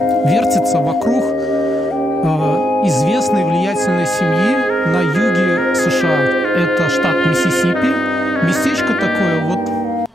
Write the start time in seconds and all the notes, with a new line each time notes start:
Already playing: G#2 C4 D#4 F5
0.15 C4 D#4
0.58 C4 D#4
1.01 D#2 C#4 G4 D#5
1.47 C#4 G4
1.91 C#4 G4 G5
2.38 G#2 C4 G#4 G#5
2.85 C4 G#4
3.29 C4 G#4
3.75 G#2 C4 G#4
4.21 C4 G#4
4.67 C4 G#4 A#4
5.13 G#2 C4 F4 G#4 C5
5.58 A#4
5.79 G#4
6.01 G4
6.44 D#4 F4 C5
6.88 C#4
7.31 C4
7.71 G2 D#4 D#5
8.36 C#4
8.56 D#4
8.78 F4
8.99 A#3 D#4 G4 D#5
9.41 G5
9.85 F5